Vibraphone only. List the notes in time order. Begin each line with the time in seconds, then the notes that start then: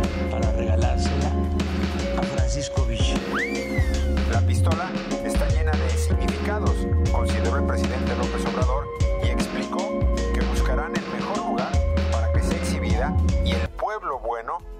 0.08 C5
0.47 C#5
0.85 F5
2.02 C#5
3.19 A#4
3.57 C5
5.13 C#5
5.51 A#4
6.30 G#4
6.68 A#4
7.07 C#5
8.25 A#4
9.02 C#5
9.40 D#5
9.80 C#5
10.18 A#4
11.37 F5
11.75 C#5
12.53 C5
12.85 G#5
12.93 F#5
13.32 C#5